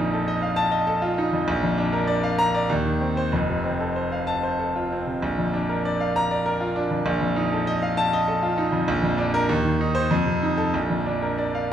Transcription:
Already playing: A#1 F2 D#4
0.13 A4
0.28 D#5
0.42 F5
0.56 A5
0.72 D#5
0.87 A4
1.02 F4
1.18 D#4
1.33 F2
1.48 A#1
1.63 F2
1.78 D4
1.93 A#4
2.07 D5
2.23 F5
2.39 A#5
2.55 D5
2.70 D#2
2.85 D#3
3.01 C4
3.17 C5
3.32 F1 F2
3.49 C3
3.64 C4
3.80 A4
3.96 C5
4.12 F5
4.27 A5
4.43 C5
4.59 A4
4.76 F4
4.92 C4
5.07 C3
5.22 A#1
5.38 F2
5.54 D4
5.69 A#4
5.85 D5
6.00 F5
6.16 A#5
6.31 D5
6.46 A#4
6.60 F4
6.76 D4
6.91 F2
7.06 A#1
7.21 F2
7.36 D#4
7.52 A4
7.67 D#5
7.82 F5
7.97 A5
8.13 D#5
8.28 A4
8.43 F4
8.58 D#4
8.72 F2
8.88 A#1
9.03 F2
9.18 D4
9.34 A#4
9.49 D#2
9.65 D#3
9.81 D#4
9.95 C5
10.11 F2
10.26 C3
10.43 D#4
10.57 A4
10.74 A#1
10.90 F2
11.06 D4
11.22 A#4
11.38 D5
11.55 F5

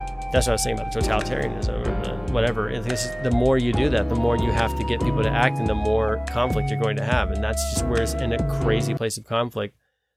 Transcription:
Already playing: F1 G2 G#2 F3 G3 D#4 G5
0.07 closed hi-hat
0.17 G5
0.22 closed hi-hat
0.36 F1, kick, closed hi-hat
0.59 closed hi-hat
0.77 closed hi-hat
1.00 F1 G2 F3 G3, kick, closed hi-hat
1.04 G#2 D#4
1.19 finger snap, closed hi-hat
1.42 closed hi-hat
1.62 F1, kick, closed hi-hat
1.84 G#2 F3 G3, kick, closed hi-hat
1.88 F4
2.04 closed hi-hat
2.27 D#1, kick, closed hi-hat
2.47 closed hi-hat
2.89 D#5, finger snap, closed hi-hat
3.12 closed hi-hat
3.31 F1 F5, kick, closed hi-hat
3.46 closed hi-hat
3.60 closed hi-hat
3.73 C#2 C#3 E3 B3 G#5, kick, closed hi-hat
3.77 D#4
3.97 closed hi-hat
4.10 B5
4.15 A#5, closed hi-hat
4.38 C#2 C#3 E3 B3, kick, closed hi-hat
4.42 F#4
4.57 finger snap, closed hi-hat
4.81 closed hi-hat
4.99 C#3 E3 B3 B5, kick, closed hi-hat
5.03 D#4
5.23 kick, closed hi-hat
5.43 G#5, closed hi-hat
5.65 C#2, kick, closed hi-hat
5.85 closed hi-hat
6.09 E5
6.27 F#5, finger snap, closed hi-hat
6.50 C#3, kick, closed hi-hat
6.70 closed hi-hat
6.84 closed hi-hat
6.98 closed hi-hat
7.12 C#2 E5, kick, closed hi-hat
7.35 closed hi-hat
7.53 closed hi-hat
7.76 C#2 C#3 E3 B3, kick, closed hi-hat
7.80 D#3
7.95 finger snap, closed hi-hat
8.19 closed hi-hat
8.39 C#3, kick, closed hi-hat
8.60 C#3 E3 B3, kick, closed hi-hat
8.64 F#4
8.80 closed hi-hat

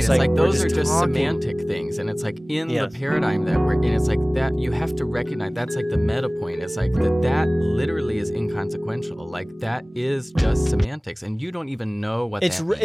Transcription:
Already playing: A4
0.08 E2 E3 G#3 B3 B4
0.12 D#4 F#4
0.38 G#4
0.54 G#4
3.09 E3 G#3 B3 D#4 F#4
3.49 E3 B3 C#4
3.53 C#2 D#4 F#4 G#4
5.25 F#4
5.68 G#4
5.95 D#2
6.54 A4
6.81 B1
6.94 E2 E3 G#3 B3 B4
6.99 D#4 F#4
7.24 G#4
7.39 G#4
10.35 C#2 E3 B3 C#4, kick, closed hi-hat, shaker
10.39 D#4 F#4 G#4
10.66 shaker
10.80 kick, shaker

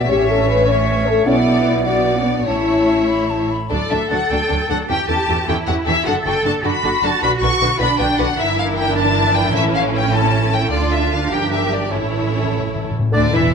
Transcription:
Already playing: B3 D5 E5
0.09 A1 A2 C#4 G4 C#5 E5
0.30 A4
0.48 B4
0.67 C#5 E5
1.08 A4
1.25 B1 B2 B3 C#4 E4 D5 F#5
1.45 D4
1.63 E4
1.85 B3 D4 F#4 D5 F#5
2.18 C#4
2.26 D4
2.46 A1 A2 C#4 E4 C#5 E5 A5
3.08 B5
3.30 A5
3.51 B5
3.70 D2 F#3 D4 A4 D5
3.90 D2 F#3 D4 A4 E5
4.10 D2 F#3 D4 A4 F#5
4.30 D2 F#3 D4 A4 G5
4.49 D2 F#3 D4 A4
4.69 D2 F#3 D4 A4 F#5
4.88 E2 E3 C#4 G4 A4 G5
5.08 E2 E3 C#4 G4 A4 A5
5.28 E2 E3 C#4 G4 A4
5.48 E2 E3 C#4 E4 G4 A4 G5
5.66 E2 E3 C#4 G4 A4 F#5
5.85 E2 E3 C#4 G4 A4 E5
6.05 F#1 D3 D4 F#4 A4 F#5
6.26 F#1 D3 D4 F#4 A4 G5
6.44 F#1 D3 D4 F#4 A4 A5
6.64 F#1 D3 D4 F#4 A4 B5
6.83 F#1 D3 D4 F#4 A4
7.02 F#1 D3 D4 F#4 A4 A5
7.21 B1 D3 D4 F#4 B4 B5
7.41 B1 D3 D4 F#4 B4 C#6
7.61 B1 D3 D4 F#4 B4
7.79 B1 D3 D4 F#4 B4 B5
7.98 B1 D3 D4 F#4 B4 G5
8.18 B1 D3 D4 F#4 B4 F#5
8.37 G1 E3 D4 E4 A#4 E5
8.58 F5
8.77 G5
8.96 D4 A5
9.35 G5
9.54 A1 A2 C#4 A4 E5
9.75 F5
9.96 G5
10.14 A5
10.53 G5
10.70 D2 D3 D4 F4 D5
10.93 E5
11.13 F5
11.30 G1 F3 G4 A#4 G5
11.52 E5
11.73 D5
11.91 A1 A2 E3 C#4 E4 A4 C#5
11.98 A2
12.06 A2
12.14 A2
12.21 A2
12.29 A2
12.37 A2
12.45 A2
12.51 A2
12.60 A2
12.67 A2
12.76 A2
12.83 A2
12.91 A2
12.99 A2
13.12 D2 D3 D4 D5
13.32 E1 E2 E3 E4 E5

